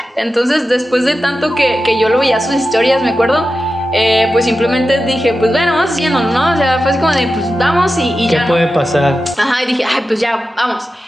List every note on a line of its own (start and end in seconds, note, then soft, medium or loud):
0.20 9.34 F2 medium
0.20 9.34 F3 medium
0.51 9.34 F4 soft
1.50 2.12 A5 medium
1.50 1.55 C6 medium
2.11 2.20 G5 medium
2.19 2.28 A5 medium
2.26 2.37 G5 medium
2.35 2.44 A5 medium
2.42 2.52 G5 medium
2.51 2.59 A5 medium
2.57 2.67 G5 medium
2.65 2.76 A5 medium
2.74 2.83 G5 medium
2.81 2.92 A5 medium
2.90 2.98 G5 medium
2.97 3.06 A5 medium
3.05 3.14 G5 medium
3.13 3.22 A5 medium
3.20 3.31 G5 medium
3.29 3.38 A5 medium
3.36 3.44 G5 medium
3.43 3.54 A5 medium
3.52 3.62 G5 medium
3.60 3.74 A5 medium
3.72 4.50 G5 medium
4.48 4.66 F5 medium
4.65 4.80 D5 medium
4.78 4.90 C5 medium
4.88 5.02 D5 medium
5.00 5.91 F5 medium
6.10 6.21 A5 medium
6.19 7.44 G5 medium
7.43 8.33 F5 medium
8.33 8.58 F#5 medium
8.58 8.85 F5 medium
8.85 9.09 F#5 medium
9.09 9.34 F5 medium